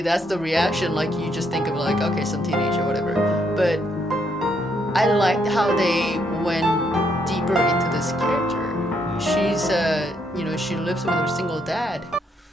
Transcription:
Already playing: C2 E3 G3 E4 G4 C5
0.22 G3
0.56 F1 F2 C4 G#4 C5
0.73 C3
0.89 G#3
1.06 F3
1.21 C3
1.37 F3
1.53 C3 G#4 G#5
1.71 C4
1.86 G#1 G#2 G4 G5
2.04 F3
2.21 C4
2.39 F3
2.53 G#3 F4 C5 F5
2.69 F3
2.85 G#3
3.02 F3
3.15 G#1 G#2 D#4 C5 D#5
3.31 D#3
3.48 G#3
3.64 D#3
3.81 G#3
3.96 D#3
4.10 G#3 C5 C6
4.27 C4
4.41 C2 A#4 A#5
4.57 C3
4.72 G#3
4.88 C3
5.02 G#3 G#4 D#5 G#5
5.19 C3
5.36 G#3
5.52 C4
5.63 D5
5.69 E1 E2 C4 G4 C5
5.85 E3
6.01 A#3
6.17 G3
6.32 E3
6.48 G3
6.62 E3 A4 A5
6.80 C4
6.91 F1 F2 G5
6.95 G4
7.10 C3
7.26 A3
7.41 F3
7.56 C3 F4 C5 F5
7.73 F3
7.90 C3
8.06 C4
8.21 A1 C4 A4 C5
8.39 A2
8.55 A3
8.74 F3
8.92 A#1
9.11 A#2
9.26 F#3 D#4 D#5
9.45 C#3
9.62 C2 E4 C5 E5
9.80 G2
10.00 G3
10.17 C4
10.35 G3
10.53 C3
10.71 G3
10.88 C3
11.05 F2 C3 A3 F4 F5 C6 F6
12.13 D5 D6

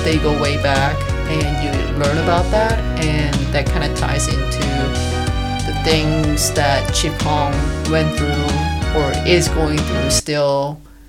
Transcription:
Already playing: A#3 D#4 F#4 C#5 D#5
0.12 F#1 C#3 F#3 A#3 C#4 F#4 C#5 D#5, kick, closed hi-hat
0.44 F#1, closed hi-hat
0.61 C#4
0.76 F#1 D#4 C#5, snare, clap, closed hi-hat
1.09 F#1 A#3 C#4 F#4 A#4, kick, closed hi-hat
1.25 F#4
1.41 F#1 D#4 F#5, kick, closed hi-hat
1.73 F#1 A#3 C#4 D#4 F#4 C#5 E5, kick, closed hi-hat
2.04 F#1 C#4 F#5, snare, clap, closed hi-hat
2.21 A#3 C#4 F#4 C#5
2.38 A#1, kick, open hi-hat
2.53 A#3 C#4 F#4 A#4
2.69 B1 B2 D#3 B3 D#4 F#4 D#5, kick, closed hi-hat
3.02 B1, closed hi-hat
3.19 C#4
3.33 B1 D#4, snare, clap, closed hi-hat
3.66 B1 B3 D#4 F#4 C#5 D#5, kick, snare, closed hi-hat
3.83 F#4
3.98 B1 D#4 D#5, closed hi-hat
4.30 B1 B3 D#4 F#4 D#5, kick, closed hi-hat
4.62 B1 B3 F#5, snare, clap, closed hi-hat
4.78 B3 D#4 F#4 C#5
4.95 E1 G5, open hi-hat
5.11 B3 D#4 F#4 D#5
5.27 G1 G2 D3 G3 B3 D4 G4 D5, kick, closed hi-hat
5.59 G1, closed hi-hat
5.76 C#4
5.91 G1 D4 E5, snare, clap, closed hi-hat
6.23 G1 B3 D4 G4 D5, kick, closed hi-hat
6.40 F#4
6.56 G1 D4 D5, closed hi-hat
6.88 G1 B3 D4 G4 B4, kick, closed hi-hat
7.20 G1 C#4 C#5, snare, clap, closed hi-hat
7.36 B3 D4 G4 D5
7.53 D#2 D#3 F#3 C#4 F#4 A#4 D#5, kick, open hi-hat
7.85 A#3 D#5, closed hi-hat
8.17 D#2 F#5, closed hi-hat
8.33 C#4
8.49 D#2 D#4 G#5, snare, clap, closed hi-hat
8.81 D#2 C#4 F#4 A#4 D#5 F#5, kick, closed hi-hat
8.98 F#4
9.14 D#2 D#4, closed hi-hat
9.46 D#2 C#4 D#4 F#4 A#4 C#5, kick, closed hi-hat
9.78 D#2 A#3 D#5, snare, clap, closed hi-hat
9.94 C#4 F#4 A#4 D#5
10.11 A#1, open hi-hat

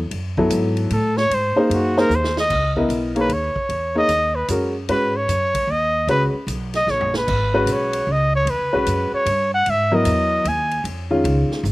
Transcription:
Already playing: E2
0.11 F#2, ride
0.37 F#3 B3 E4 A4, kick
0.50 G#2, hi-hat pedal, ride
0.77 ride
0.90 A2 A4, ride
1.17 C#5, snare
1.30 G#2, ride
1.34 C5
1.56 A#3 D#4 G#4 C5, muted upright bass stroke
1.70 F#2 F#4, ride
1.97 A#3 D#4 G#4 A#4 C5, snare
2.09 D#2, hi-hat pedal
2.15 C5
2.24 snare
2.37 D#5, snare
2.50 C#2, kick, crash
2.76 B3 E4 A#4 D#5, kick
2.89 B1, hi-hat pedal, ride
3.15 A#3 D#4 G#4 C#5, ride
3.20 B4
3.29 D#2, ride
3.33 C#5
3.56 kick
3.69 E2, ride
3.95 A#3 D#4 G#4 C#5 D#5
4.08 D#2, hi-hat pedal, ride
4.35 B4
4.48 F#2 G#3 C#4 F#4 A#4, hi-hat pedal, ride
4.89 G#2 G#3 C#4 F#4 B4, ride
5.16 C#5
5.28 F#2, hi-hat pedal, ride
5.55 kick, ride
5.67 D#2 D#5
6.07 C#2 G#3 C#4 F#4 B4, ride
6.47 B1, hi-hat pedal, ride
6.74 D#5, snare, ride
6.87 A#1 C#5, snare
7.01 floor tom
7.14 B4, snare
7.27 G#1, kick, crash
7.53 G#3 C#4 F#4 B4
7.66 B1, hi-hat pedal, ride
7.73 C#5
7.93 ride
8.07 C#2
8.12 D#5
8.35 C#5
8.45 E2, ride
8.50 B4
8.59 C#2
8.72 B1 G#3 C#4 F#4 B4
8.86 F#2, hi-hat pedal, ride
9.12 C#5, muted upright bass stroke
9.26 G2, ride
9.54 F#5
9.66 G#2 E5, ride
9.92 F#3 B3 E4 A#4 D#5
10.05 E2, hi-hat pedal, ride
10.45 D#2 G#5, ride
10.71 ride
10.84 F2, ride
11.10 D#3 G#3 C#4 F4
11.24 C#2, ride
11.51 snare
11.63 G#1, hi-hat pedal

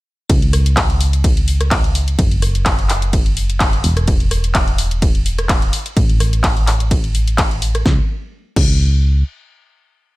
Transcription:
0.30 C#2, kick, closed hi-hat, ride
0.42 closed hi-hat
0.53 cross-stick, open hi-hat
0.66 closed hi-hat
0.77 kick, clap, closed hi-hat, ride
0.90 closed hi-hat
1.01 open hi-hat
1.13 closed hi-hat
1.24 kick, closed hi-hat, ride
1.37 closed hi-hat
1.48 open hi-hat
1.61 cross-stick, closed hi-hat
1.71 kick, clap, closed hi-hat, ride
1.84 closed hi-hat
1.95 open hi-hat
2.08 closed hi-hat
2.19 F#1, kick, closed hi-hat, ride
2.31 closed hi-hat
2.42 cross-stick, open hi-hat
2.55 closed hi-hat
2.66 kick, clap, closed hi-hat, ride
2.79 closed hi-hat
2.89 clap, open hi-hat
3.02 closed hi-hat
3.13 kick, closed hi-hat, ride
3.26 closed hi-hat
3.37 open hi-hat
3.50 closed hi-hat
3.60 kick, clap, closed hi-hat, ride
3.73 closed hi-hat
3.84 E1, open hi-hat
3.97 cross-stick, closed hi-hat
4.08 kick, closed hi-hat, ride
4.20 closed hi-hat
4.31 cross-stick, open hi-hat
4.44 closed hi-hat
4.55 kick, clap, closed hi-hat, ride
4.68 closed hi-hat
4.78 open hi-hat
4.91 closed hi-hat
5.02 kick, closed hi-hat, ride
5.15 closed hi-hat
5.26 open hi-hat
5.39 cross-stick, closed hi-hat
5.49 kick, clap, closed hi-hat, ride
5.62 closed hi-hat
5.73 open hi-hat
5.86 closed hi-hat
5.97 A1, kick, closed hi-hat, ride
6.09 closed hi-hat
6.20 cross-stick, open hi-hat
6.33 closed hi-hat
6.44 kick, clap, closed hi-hat, ride
6.57 closed hi-hat
6.67 clap, open hi-hat
6.80 closed hi-hat
6.91 kick, closed hi-hat, ride
7.04 closed hi-hat
7.15 open hi-hat
7.28 closed hi-hat
7.38 kick, clap, closed hi-hat, ride
7.51 closed hi-hat
7.62 open hi-hat
7.75 cross-stick, closed hi-hat
7.86 C#2, kick, snare
8.56 C#2, kick, crash

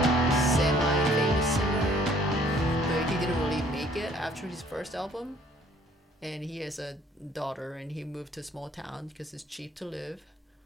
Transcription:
0.04 E1 E2 B2 E3, snare, clap, open hi-hat
0.28 C#2 E2 B2 E3, open hi-hat
0.54 D2 D3 A3 D4, kick, open hi-hat
0.79 D2 D3 A3 D4, open hi-hat
1.05 A2 D3 A3 D4, snare, clap, open hi-hat
1.30 D2 D3 A3 D4, kick, open hi-hat
1.55 G1 G2 D3 G3, kick, open hi-hat
1.81 G1 G2 D3 G3, kick, open hi-hat
2.06 G1 G2 D3 G3, snare, clap, open hi-hat
2.32 D2 G2 D3 G3, open hi-hat
2.57 E1 E2 B2 E3, kick, open hi-hat
2.83 E1 E2 B2 E3, open hi-hat
3.07 B1 E2 B2 E3, snare, clap, open hi-hat
3.33 E1 E2 B2 E3, kick, open hi-hat
3.58 D2 E2 B2 E3, kick, open hi-hat
3.83 E1 E2 B2 E3, kick, open hi-hat
4.09 E1 E2 B2 E3, snare, clap, open hi-hat
4.35 D2 E2 B2 E3, open hi-hat
4.60 D2 D3 A3 D4, kick, open hi-hat
4.84 D2 D3 A3 D4, open hi-hat
5.09 A2 D3 A3 D4, snare, clap, open hi-hat
5.35 D2 D3 A3 D4, kick, open hi-hat
5.60 G1 G2 D3 G3, open hi-hat
5.85 G1 G2 D3 G3, open hi-hat
6.11 G1 G2 D3 G3, clap, open hi-hat
6.36 E1 G2 D3 G3, open hi-hat

